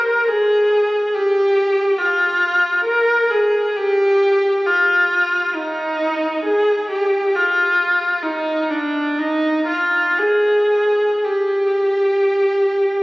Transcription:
Already playing: A#4
0.28 G#4
1.14 G4
1.98 F4
2.85 A#4
3.31 G#4
3.76 G4
4.66 F4
5.55 D#4
6.44 G#4
6.90 G4
7.35 F4
8.23 D#4
8.70 D4
9.19 D#4
9.67 F4
10.18 G#4
11.24 G4

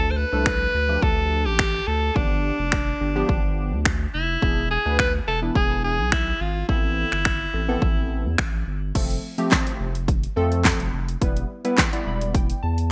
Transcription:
Already playing: D2 F3 A3 D4 A4
0.11 C5
0.17 B4
0.33 C2 F3 A3 D4 A4
0.46 finger snap, kick
0.74 D2
0.89 F3 A3 D4 G4
1.02 D2 A4, kick
1.46 A1 G4
1.59 finger snap, kick
1.87 D2 A4
2.15 G1 F3 B3 D4 G4, kick
2.59 F1
2.72 finger snap, kick
3.01 G1 D4 G4
3.16 F3 B3 D4 G4
3.29 G1, kick
3.72 D2
3.85 finger snap, kick
4.14 F1 E4
4.42 E1 E3 B3 D4 G#4, kick
4.71 G#4
4.85 D2 E3 B3 D4 B4
4.99 B4, finger snap, kick
5.27 E1 A4
5.42 E3 B3 D4 E4
5.55 E1 G#4, kick
5.84 G#4
5.99 B1
6.12 E4, finger snap, kick
6.40 G#1 F4
6.69 A1 E3 B3 C4 E4 A4, kick
7.12 G1, finger snap
7.25 finger snap, kick
7.54 A1 C4 A4
7.68 E3 B3 C4 A4
7.82 A1, kick
8.25 E2
8.38 A1, finger snap, kick
8.67 G1
8.95 F1 F3 A3 C4 A4, kick, closed hi-hat, crash
9.10 closed hi-hat
9.38 F3 A3 C4 G4, closed hi-hat
9.51 kick, snare, clap, closed hi-hat
9.67 closed hi-hat
9.80 F1
9.95 closed hi-hat
10.08 kick, closed hi-hat
10.23 closed hi-hat
10.36 F2 F3 A3 C4 A4
10.52 closed hi-hat
10.65 kick, snare, clap, closed hi-hat
10.80 F1, closed hi-hat
10.93 F1
11.08 closed hi-hat
11.21 E1 G3 B3 E4 B4, kick, closed hi-hat
11.37 closed hi-hat
11.65 G3 B3 E4 B4, closed hi-hat
11.78 kick, snare, clap, closed hi-hat
11.93 G3 B3 E4 D5, closed hi-hat
12.06 E1 B5
12.21 closed hi-hat
12.34 G5, kick, closed hi-hat
12.50 closed hi-hat
12.63 E2 A5
12.78 closed hi-hat

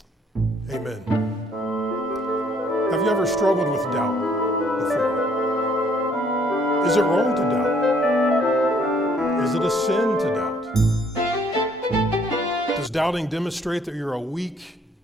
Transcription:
0.35 A1 A2
0.73 C4 A4 E5
1.11 A2 D4 A4 F5
1.51 A2 A3 E5 C6
1.91 C4 F4
2.09 G4
2.28 A4
2.58 B4
2.68 E4 A4 D5 B5
2.87 G4
3.06 F4
3.14 E4
3.22 F4
3.47 D4
3.84 G#2 B3 E5
4.21 E4 G#4
4.41 A4
4.60 D4 B4
4.90 D5
4.98 A2 C4 C5 C6
5.17 B4
5.36 A4
6.11 D3 B3 F5 B5
6.50 D4 G4
6.70 A4
6.89 B4
7.17 C5
7.26 B3 E5 G#5
7.64 D4 B4
7.82 C5
8.02 B3 D5
8.31 E5
8.40 C3 E4 C5 A5
8.70 A4
8.79 D3 D4 G4 F5
9.08 F4
9.17 E3 B3 E4 E5 G#5
9.37 G#4
9.57 A3 C4 A4 C6
9.97 C5
10.16 D5
10.35 E5
10.66 F5
10.76 A1 A2, triangle
11.16 C4 F4 A4 E5
11.34 G4
11.53 C4 A4 E5
11.83 B4
11.90 A1 A2 A4
12.12 G4
12.23 G4
12.29 D4 F4 B4 F5
12.68 D4 B4 F5

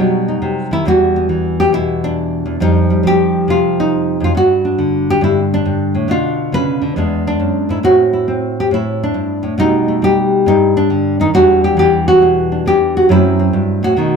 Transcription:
Already playing: B2 D#4
0.00 F#3 G3
0.28 D#4
0.42 C3
0.71 D#3 E4
0.85 E2 E3 G3 B3 F#4
1.16 B3
1.29 E3
1.60 G4
1.72 B2 E4
2.04 D4
2.46 E2
2.60 F2 F3 G3 D#4
2.90 G3
3.03 F3 G4
3.48 C3 F4
3.80 D#4
4.20 F2 F4
4.35 G2 F#4
4.65 D4
4.78 D3
5.10 G4
5.21 G2 E4
5.54 D4
5.66 G2
5.95 A2
6.08 B2 D3 D4 F4
6.52 C#3 B4
6.82 D3
6.96 E2 G#3 B3 D4
7.27 D4
7.40 F#2
7.69 G#2 E4
7.83 A2 C4 E4 F#4
8.13 E4
8.28 C4
8.60 G4
8.71 A2 E4
9.03 D4
9.14 G2
9.43 A2
9.58 B2 G3 A3 D#4
9.88 A3
10.02 G3 G4
10.46 G2 D#4
10.77 D4
10.90 D3
11.20 D#3 D#4
11.34 E2 E3 G3 D4 F#4
11.64 G4
11.77 E3 G4
12.08 F#4
12.22 B2
12.52 D4
12.66 E3 G4
12.97 F#4
13.09 F#2 F#3 A3 C4 E4
13.39 C4
13.53 G2
13.83 A2 F#4
13.96 B2 D#3 A3 D#4

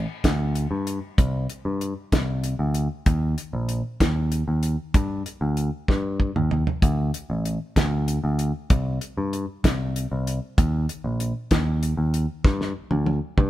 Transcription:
0.24 D2, kick, snare, closed hi-hat
0.56 closed hi-hat
0.71 G2
0.87 closed hi-hat
1.18 C2, kick, closed hi-hat
1.50 closed hi-hat
1.65 G2
1.81 closed hi-hat
2.12 C2, kick, snare, closed hi-hat
2.44 closed hi-hat
2.59 D2
2.74 closed hi-hat
3.06 D#2, kick, closed hi-hat
3.38 closed hi-hat
3.53 A#1
3.69 closed hi-hat
4.00 D#2, kick, snare, closed hi-hat
4.32 closed hi-hat
4.48 D#2
4.63 closed hi-hat
4.94 G2, kick, closed hi-hat
5.26 closed hi-hat
5.41 D2
5.57 closed hi-hat
5.88 G2, kick, snare
6.20 kick
6.36 D#2, mid tom
6.51 floor tom
6.67 floor tom
6.82 D2, kick, closed hi-hat
7.14 closed hi-hat
7.30 A1
7.45 closed hi-hat
7.76 D2, kick, snare, closed hi-hat
8.08 closed hi-hat
8.24 D2
8.39 closed hi-hat
8.70 C2, kick, closed hi-hat
9.01 closed hi-hat
9.17 G2
9.33 closed hi-hat
9.64 C2, kick, snare, closed hi-hat
9.96 closed hi-hat
10.12 C2
10.27 closed hi-hat
10.58 D#2, kick, closed hi-hat
10.89 closed hi-hat
11.04 A#1
11.20 closed hi-hat
11.51 D#2, kick, snare, closed hi-hat
11.83 closed hi-hat
11.97 D#2
12.14 closed hi-hat
12.44 G2, kick, snare
12.61 snare
12.91 D2, high tom
13.06 high tom
13.38 G2, kick, mid tom

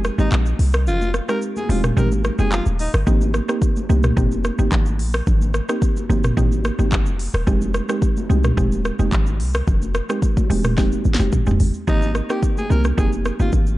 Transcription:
Already playing: F1 G#3 C4 D#4 G4
0.04 cross-stick, shaker
0.18 G#1 G#3 C4 D#4 G4, high conga, shaker
0.32 A#1, clap, low conga, shaker
0.46 high conga, shaker
0.59 C2, open hi-hat
0.73 cross-stick, shaker
0.87 F1 F4, low conga, shaker
1.01 high conga, shaker
1.14 cross-stick, shaker
1.28 G#3 C4 D#4 G4 A#4, cross-stick, shaker
1.42 shaker
1.56 G#4, high conga, shaker
1.69 D#1 G#3 C4 D#4 F4 G4, open hi-hat, high conga, low conga, shaker
1.83 cross-stick, mid tom, shaker
1.97 G#1 G#3 C4 D#4 G4 A#4, mid tom, low conga, shaker
2.12 high conga, shaker
2.24 cross-stick, shaker
2.39 F1 G#3 C4 D#4 G4 G#4, high conga, shaker
2.52 F4, clap, low conga, shaker
2.66 D#1, high conga, shaker
2.79 D#4, open hi-hat, shaker
2.93 G1, cross-stick, shaker
3.07 G#1 A#3 C4 D#4 G4, kick, low conga, shaker
3.21 high conga, shaker
3.34 cross-stick, shaker
3.48 A#3 C4 D#4 G4, cross-stick, shaker
3.62 kick, shaker
3.76 high conga, shaker
3.89 C2 A#3 C4 D#4 G4, high conga, low conga, shaker
4.03 cross-stick, mid tom, shaker
4.17 F1 A#3 C4 D#4 G4, kick, mid tom, low conga, shaker
4.32 high conga, shaker
4.44 cross-stick, shaker
4.59 G1 A#3 C4 D#4 G4, high conga, shaker
4.72 G#1, kick, clap, low conga, shaker
4.86 high conga, shaker
4.99 A#1, open hi-hat
5.13 cross-stick, shaker
5.27 G#1, kick, low conga, shaker
5.41 high conga, shaker
5.54 cross-stick, shaker
5.69 A#3 C4 D#4 G4, cross-stick, shaker
5.82 kick, shaker
5.97 high conga, shaker
6.09 G1 A#3 C4 D#4 G4, high conga, low conga, shaker
6.24 cross-stick, mid tom, shaker
6.37 G#1 A#3 C4 D#4 G4, kick, mid tom, low conga, shaker
6.52 high conga, shaker
6.64 cross-stick, shaker
6.79 G1 A#3 C4 D#4 G4, high conga, shaker
6.92 kick, clap, low conga, shaker
7.06 F1, high conga, shaker
7.19 open hi-hat
7.33 D#1, cross-stick, shaker
7.47 F1 G#3 C4 D#4 G4, kick, low conga, shaker
7.61 high conga, shaker
7.74 cross-stick, shaker
7.89 G#3 C4 D#4 G4, cross-stick, shaker
8.02 kick, shaker
8.17 high conga, shaker
8.29 C2 G#3 C4 D#4 G4, high conga, low conga, shaker
8.44 cross-stick, mid tom, shaker
8.57 D#1 G#3 C4 D#4 G4, kick, mid tom, low conga, shaker
8.72 high conga, shaker
8.85 cross-stick, shaker
8.99 F1 G#3 C4 D#4 G4, high conga, shaker
9.12 G#1, kick, clap, low conga, shaker
9.26 high conga, shaker
9.40 C2, open hi-hat
9.54 cross-stick, shaker
9.68 F1, kick, low conga, shaker
9.82 high conga, shaker
9.95 cross-stick, shaker
10.09 G#3 C4 D#4 G4, cross-stick, shaker
10.22 kick, shaker
10.37 kick, high conga, shaker
10.50 D#1 G#3 C4 D#4 G4, open hi-hat, high conga, low conga, shaker
10.64 cross-stick, mid tom, shaker
10.77 G#3 C4 D#4 G4, kick, snare, low conga, shaker
10.92 high conga, shaker
11.05 G#1, shaker
11.14 snare
11.19 F1 G#3 C4 D#4 G4, high conga, shaker
11.32 kick, mid tom, low conga, shaker
11.47 D#1 G#3 C4 D#4 G4, high conga, shaker
11.51 floor tom
11.60 G1, open hi-hat, shaker
11.74 shaker
11.87 G#1 A#3 C4 D#4 G4, kick, low conga, shaker
12.02 high conga, shaker
12.15 cross-stick, shaker
12.29 A#3 C4 D#4 G4, cross-stick, shaker
12.43 kick, shaker
12.57 G#4, high conga, shaker
12.70 C2 A#3 C4 D#4 G4 A#4, high conga, low conga, shaker
12.84 cross-stick, shaker
12.97 F1 A#3 C4 D#4 G4 G#4, kick, low conga, shaker
13.12 high conga, shaker
13.25 cross-stick, shaker
13.39 G1 A#3 C4 D#4 F4 G4, high conga, shaker
13.52 G#1, kick, low conga, shaker
13.67 high conga, shaker

